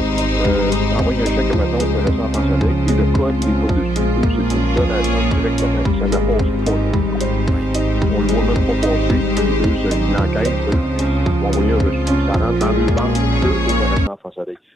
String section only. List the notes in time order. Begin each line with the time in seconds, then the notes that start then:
Already playing: D#4 G4 C5
1.53 C#3
2.50 F4
3.69 A#3
4.42 G#4
4.67 C#5
6.33 D#4
6.57 G4
7.21 C5
10.19 C#3
11.15 F4
12.35 A#2
12.63 G#4
12.77 A#3
13.32 C#5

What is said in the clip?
Euh, envoyer un chèque, mettons, Opération Enfant Soleil, et le code n'est pas dessus. Eux, c'est une donation directement et ça ne passe pas dans notre compte. Oui. On le voit même pas passer, puis eux, ça, ils l'encaissent, eux, puis ils vont envoyer un reçu, mais ça rentre dans le banque de Opération Enfants Soleil.